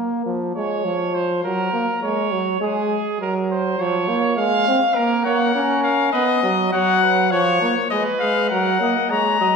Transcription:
0.00 0.24 A#3 medium
0.26 0.55 F3 medium
0.56 0.87 G#3 medium
0.56 1.16 C#5 medium
0.85 1.44 F3 medium
1.15 1.43 C5 medium
1.44 1.73 F#3 medium
1.44 2.02 A#4 medium
1.73 1.87 A#3 medium
2.02 2.33 G#3 medium
2.02 2.60 C#5 medium
2.32 2.60 F#3 medium
2.61 2.99 G#3 medium
2.61 3.19 G#4 medium
3.20 3.75 F#3 medium
3.20 3.34 A#4 medium
3.51 3.82 C5 medium
3.79 4.10 F3 medium
3.79 4.36 C#5 medium
4.09 4.39 A#3 medium
4.37 4.67 G#3 medium
4.37 4.96 F5 medium
4.68 4.81 C4 medium
4.95 5.25 A#3 medium
4.95 5.24 A#4 medium
5.24 5.55 A#3 medium
5.24 5.38 C#5 medium
5.24 5.79 F#5 loud
5.54 6.13 C#4 medium
5.54 6.12 A#4 medium
5.83 6.12 F5 medium
6.12 6.42 B3 medium
6.12 6.26 B4 medium
6.12 6.71 D#5 loud
6.42 6.72 F#3 medium
6.42 6.71 D#5 medium
6.72 7.33 F#3 medium
6.72 7.01 C#5 medium
6.72 7.33 F#5 loud
7.03 7.31 B4 medium
7.31 7.62 F3 medium
7.31 7.90 C#5 loud
7.31 7.69 C#5 medium
7.62 7.75 A#3 medium
7.90 8.05 G#3 medium
7.90 8.52 B4 medium
7.90 8.04 D#5 medium
8.20 8.51 G#3 medium
8.20 8.49 F5 loud
8.50 8.80 F#3 medium
8.50 8.81 A#4 medium
8.50 9.12 F#5 medium
8.81 8.95 A#3 medium
8.81 9.13 D#5 medium
9.10 9.40 G#3 medium
9.10 9.40 C#5 medium
9.10 9.56 A#5 medium
9.41 9.55 F#3 medium
9.41 9.54 D#5 medium

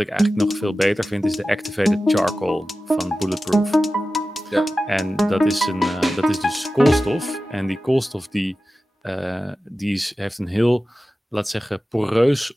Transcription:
0.19 1.44 G#3 medium
0.19 closed hi-hat medium
0.40 1.22 D#4 medium
0.40 closed hi-hat soft
0.50 closed hi-hat medium
0.61 0.81 B5 medium
0.81 2.07 B5 medium
0.81 closed hi-hat medium
1.03 closed hi-hat medium
1.23 2.05 D#4 medium
1.34 closed hi-hat medium
1.44 2.69 G#5 loud
1.65 closed hi-hat medium
1.86 3.11 G#3 loud
1.86 closed hi-hat medium
2.06 2.89 D#4 medium
2.17 closed hi-hat medium
2.28 2.47 B5 medium
2.28 closed hi-hat medium
2.49 3.53 B5 medium
2.69 closed hi-hat medium
2.90 3.53 D#4 medium
3.01 closed hi-hat medium
3.11 3.53 G#5 medium
3.22 closed hi-hat medium
3.32 closed hi-hat soft
3.37 closed hi-hat soft
3.42 closed hi-hat medium
3.47 closed hi-hat medium
3.53 4.78 G#3 loud
3.53 closed hi-hat medium
3.73 4.55 D#4 medium
3.73 closed hi-hat soft
3.84 closed hi-hat medium
3.94 4.14 B5 loud
4.15 5.40 B5 medium
4.15 closed hi-hat medium
4.36 closed hi-hat medium
4.57 5.39 D#4 medium
4.67 closed hi-hat medium
4.77 6.02 G#5 medium
4.99 closed hi-hat medium
5.19 6.44 G#3 loud
5.19 closed hi-hat medium
5.40 6.22 D#4 medium
5.50 closed hi-hat medium
5.61 5.80 B5 medium
5.61 closed hi-hat medium
5.81 6.86 B5 medium
5.81 snare medium
6.03 finger snap medium
6.03 snare loud
6.03 closed hi-hat medium
6.23 6.85 D#4 medium
6.34 closed hi-hat medium
6.44 6.86 G#5 medium
6.55 closed hi-hat medium
6.65 closed hi-hat medium
6.80 11.53 B3 medium
6.86 11.59 D#4 medium
6.86 kick loud
6.86 snare loud
6.86 open hi-hat medium
6.92 11.65 G#4 medium

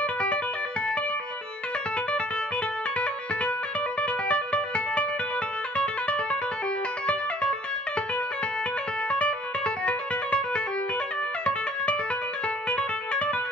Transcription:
0.09 0.20 B4 medium
0.20 0.31 G4 medium
0.32 0.42 D5 medium
0.42 0.54 B4 medium
0.54 0.65 D5 medium
0.65 0.76 B4 medium
0.76 0.98 A4 medium
0.97 1.20 D5 medium
1.20 1.41 B4 medium
1.41 1.64 A4 medium
1.64 1.75 B4 medium
1.75 1.86 C#5 medium
1.86 1.98 A4 medium
1.97 2.08 B4 medium
2.08 2.19 D5 medium
2.20 2.29 A4 medium
2.31 2.52 A4 medium
2.52 2.62 B4 medium
2.62 2.86 A4 medium
2.86 2.96 C#5 medium
2.96 3.06 B4 medium
3.06 3.19 C#5 medium
3.19 3.31 B4 medium
3.31 3.42 A4 medium
3.41 3.63 B4 medium
3.63 3.75 C#5 medium
3.75 3.86 D5 medium
3.86 3.97 B4 medium
3.98 4.07 D5 medium
4.08 4.20 B4 medium
4.19 4.31 G4 medium
4.31 4.41 D5 medium
4.41 4.52 B4 medium
4.53 4.64 D5 medium
4.64 4.76 B4 medium
4.75 4.98 A4 medium
4.97 5.19 D5 medium
5.19 5.42 B4 medium
5.42 5.64 A4 medium
5.64 5.75 B4 medium
5.75 5.87 C#5 medium
5.88 5.98 A4 medium
5.98 6.08 B4 medium
6.08 6.20 D5 medium
6.19 6.31 A4 medium
6.30 6.41 C#5 medium
6.42 6.53 B4 medium
6.52 6.62 A4 medium
6.62 6.85 G4 medium
6.85 6.97 B4 medium
6.97 7.09 C#5 medium
7.09 7.30 D5 medium
7.30 7.41 E5 medium
7.42 7.53 C#5 medium
7.53 7.64 A4 medium
7.64 7.87 C#5 medium
7.87 7.98 D5 medium
7.97 8.09 A4 medium
8.09 8.32 B4 medium
8.32 8.43 C#5 medium
8.43 8.65 A4 medium
8.66 8.77 B4 medium
8.77 8.88 C#5 medium
8.88 9.10 A4 medium
9.10 9.21 C#5 medium
9.21 9.33 D5 medium
9.33 9.54 B4 medium
9.55 9.66 C#5 medium
9.66 9.76 A4 medium
9.77 9.88 F#4 medium
9.88 9.99 B4 medium
9.99 10.10 C#5 medium
10.11 10.22 B4 medium
10.22 10.31 C#5 medium
10.33 10.44 C#5 medium
10.44 10.55 B4 medium
10.55 10.67 A4 medium
10.67 10.89 G4 medium
10.89 11.00 B4 medium
11.00 11.11 C#5 medium
11.11 11.35 D5 medium
11.35 11.45 E5 medium
11.46 11.55 C#5 medium
11.56 11.67 A4 medium
11.67 11.88 C#5 medium
11.88 12.00 D5 medium
11.99 12.11 A4 medium
12.10 12.33 B4 medium
12.34 12.45 C#5 medium
12.44 12.67 A4 medium
12.67 12.78 B4 medium
12.78 12.89 C#5 medium
12.89 13.12 A4 medium
13.12 13.21 C#5 medium
13.21 13.33 D5 medium
13.33 13.52 B4 medium

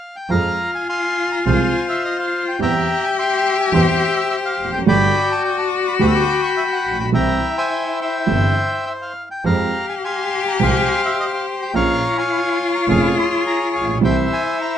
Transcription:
0.00 0.16 F5 medium
0.16 0.31 G5 medium
0.29 0.54 F2 medium
0.29 0.55 F3 medium
0.29 0.55 G#3 medium
0.29 0.55 C4 medium
0.29 2.61 F4 medium
0.29 0.55 G#4 medium
0.29 0.88 F5 medium
0.29 0.71 A#5 medium
0.75 0.88 G#5 medium
0.89 1.45 F5 medium
0.89 1.45 G#5 medium
0.89 1.29 C6 medium
1.32 1.38 A#5 medium
1.46 1.70 C2 medium
1.46 1.70 C3 medium
1.46 1.70 F3 medium
1.46 1.70 G#3 medium
1.46 1.70 C4 medium
1.46 1.70 G#4 medium
1.46 2.56 C5 medium
1.46 2.18 F5 medium
1.46 1.86 G#5 medium
1.89 2.04 E5 medium
2.05 2.17 D#5 medium
2.19 2.45 F5 medium
2.48 2.60 G5 medium
2.59 2.83 E2 medium
2.59 2.84 E2 medium
2.59 2.83 E3 medium
2.59 2.83 G3 medium
2.59 2.83 C4 medium
2.59 4.86 G4 loud
2.59 2.83 G4 medium
2.59 3.17 E5 medium
2.59 3.17 G5 medium
2.59 3.05 A#5 medium
3.05 3.11 G#5 medium
3.18 3.73 E5 medium
3.18 3.73 G5 medium
3.18 3.57 C6 medium
3.60 3.74 G#5 medium
3.72 3.96 E2 medium
3.72 3.96 E3 medium
3.72 3.96 G3 medium
3.72 3.96 C4 medium
3.72 3.96 G4 medium
3.72 4.83 C5 medium
3.72 4.15 E5 medium
3.72 4.17 G5 medium
4.16 4.28 E5 medium
4.30 4.36 E5 medium
4.46 4.71 F5 medium
4.58 4.86 F1 soft
4.64 4.72 E2 soft
4.72 4.79 F2 medium
4.72 4.79 G5 medium
4.79 4.86 F#2 medium
4.86 5.10 G1 medium
4.86 5.10 G2 medium
4.86 5.10 D3 medium
4.86 5.10 G3 medium
4.86 5.10 B3 medium
4.86 7.15 F#4 loud
4.86 5.10 G4 medium
4.86 5.96 D5 medium
4.86 5.43 G5 medium
4.86 5.31 B5 loud
5.31 5.43 A5 medium
5.45 5.57 G5 medium
5.58 5.71 A5 medium
5.88 5.93 B5 medium
5.99 6.23 D2 medium
5.99 6.24 D2 medium
5.99 6.23 D3 medium
5.99 6.23 G3 medium
5.99 6.23 B3 medium
5.99 6.23 G4 medium
5.99 6.99 G5 medium
5.99 7.10 B5 medium
5.99 6.07 D6 medium
6.07 6.14 E6 medium
6.15 6.41 D6 medium
6.43 6.50 C#6 medium
6.57 6.63 E5 medium
6.72 6.98 F#5 medium
6.86 7.13 A#1 soft
6.91 6.99 A1 soft
6.99 7.06 A#1 medium
6.99 7.06 G5 medium
7.05 7.13 B1 medium
7.12 7.37 C2 medium
7.12 7.37 C3 medium
7.12 7.36 E3 medium
7.12 7.37 G3 medium
7.12 7.37 C4 medium
7.12 9.15 E4 medium
7.12 7.37 G4 medium
7.12 7.57 E5 medium
7.12 7.99 G5 medium
7.12 7.58 A#5 medium
7.58 8.00 C5 medium
7.58 8.00 E5 medium
7.58 7.97 G#5 medium
8.01 9.13 C5 medium
8.01 8.85 E5 medium
8.01 8.90 G5 medium
8.26 8.51 G1 medium
8.26 8.53 G1 medium
8.26 8.51 G2 medium
8.26 8.51 E3 medium
8.26 8.51 G3 medium
8.26 8.52 C4 medium
8.26 8.52 G4 medium
8.87 8.93 E5 medium
9.02 9.29 F5 medium
9.31 9.44 G5 medium
9.44 9.69 F2 medium
9.44 9.69 F3 medium
9.44 9.69 G#3 medium
9.44 9.69 C4 medium
9.44 11.77 G4 loud
9.44 9.69 G#4 medium
9.44 10.04 F5 medium
9.44 9.86 A#5 medium
9.89 9.95 G#5 medium
10.05 10.62 F5 medium
10.05 10.61 G#5 medium
10.05 10.44 C6 medium
10.48 10.60 A#5 medium
10.59 10.84 C2 medium
10.59 10.84 C3 medium
10.59 10.84 F3 medium
10.59 10.84 G#3 medium
10.59 10.84 C4 medium
10.59 10.84 G#4 medium
10.59 11.72 C5 medium
10.59 11.32 F5 medium
10.59 11.02 G#5 medium
11.05 11.18 E5 medium
11.20 11.26 D#5 medium
11.34 11.46 F5 medium
11.62 11.75 G5 medium
11.74 11.98 A#1 medium
11.74 11.98 A#2 medium
11.74 11.98 F3 medium
11.74 11.99 A#3 medium
11.74 11.98 C#4 medium
11.74 14.04 F4 loud
11.74 11.99 G#4 medium
11.74 12.17 C#5 medium
11.74 12.17 F5 medium
11.74 12.19 A#5 medium
12.18 12.88 C#5 medium
12.18 12.88 F5 medium
12.18 12.71 G#5 medium
12.75 12.81 A#5 medium
12.88 13.12 F1 medium
12.88 13.12 F2 medium
12.88 13.12 F3 medium
12.88 13.12 A#3 medium
12.88 13.12 C#4 medium
12.88 13.12 G#4 medium
12.88 13.99 G#4 medium
12.88 13.98 C#5 medium
12.88 13.15 F5 medium
13.19 13.44 C6 medium
13.47 13.72 A#5 medium
13.74 14.01 A#1 medium
13.74 13.88 F5 medium
13.81 13.88 A1 soft
13.88 13.95 A#1 medium
13.94 14.02 B1 medium
14.01 14.26 C2 medium
14.01 14.25 C3 medium
14.01 14.25 E3 medium
14.01 14.25 G3 medium
14.01 14.25 C4 medium
14.01 14.78 E4 loud
14.01 14.26 G4 medium
14.01 14.78 C5 medium
14.01 14.78 E5 medium
14.01 14.17 G5 medium
14.33 14.58 G#5 medium
14.61 14.78 A#5 medium

